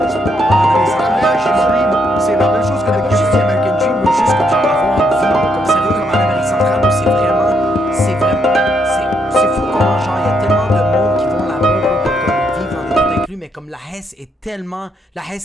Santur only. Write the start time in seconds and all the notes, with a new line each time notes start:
Already playing: D#5 G5
0.03 F5
0.09 F5
0.15 F5
0.27 G5
0.39 A5
0.51 A#5
0.64 C6
0.75 A5
0.87 G5
0.99 F5
1.23 D#5
1.34 G5
1.46 F5
1.58 C5
1.92 D#5
2.40 F5
3.12 D#5
3.34 F5
4.06 A#5
4.18 A5
4.29 G5
4.40 F5
4.52 D#5
4.63 D5
4.99 D#5
5.11 F5
5.23 G5
5.31 C6 D6
5.69 D#5
6.13 F5
6.83 D#5
7.06 F5
8.21 D#5
8.44 F5
8.55 G5
9.36 D#5
9.62 D#6 F6
9.68 C6 D6
9.73 A5 A#5
9.78 F5 G5
10.50 D#5
10.72 F5
11.63 D#5
11.84 D5
12.06 C5
12.28 F5
12.91 F5
12.96 D#5